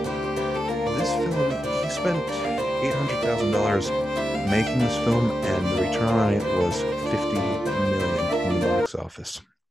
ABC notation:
X:1
M:4/4
L:1/8
Q:"Swing" 1/4=189
K:Cmix
V:1 name="Accordion"
z8 | z8 | z8 | z8 |
z8 | z8 | c3 d e d c B |]
V:2 name="Fiddle"
G3 A B d c B | c e d e d c d f | c3 d e d c B | c c e f g e d2 |
c3 d e d c B | c A B c d3 z | c3 d e d c B |]
V:3 name="Twelve-string acoustic guitar"
[C,E,G,CG] [G,CG] [C,E,G,CG] [G,CG] [B,DFB] [DFB] [B,DFB] [DFB] | [C,E,G,CG] [G,CG] [C,E,G,CG] [G,CG] [G,B,DG] [B,DG] [G,B,DG] [B,DG] | [C,E,G,CG] [G,CG] [C,E,G,CG] [G,CG] [B,DFB] [DFB] [B,DFB] [DFB] | [C,E,G,CG] [G,CG] [C,E,G,CG] [G,CG] [G,B,DG] [B,DG] [G,B,DG] [B,DG] |
[C,E,G,CG] [G,CG] [C,E,G,CG] [G,CG] [B,DFB] [DFB] [B,DFB] [DFB] | [C,E,G,CG] [G,CG] [C,E,G,CG] [G,CG] [D,A,DF] [D,A,DF] [D,,A,,D,A,DF] [D,A,DF] | [C,E,G,CG] [G,CG] [C,E,G,CG] [G,CG] [B,DFB] [DFB] [B,DFB] [DFB] |]
V:4 name="Cello" clef=bass
D,,8- | D,,8 | D,,8- | D,,8- |
D,,8- | D,,8 | D,,8 |]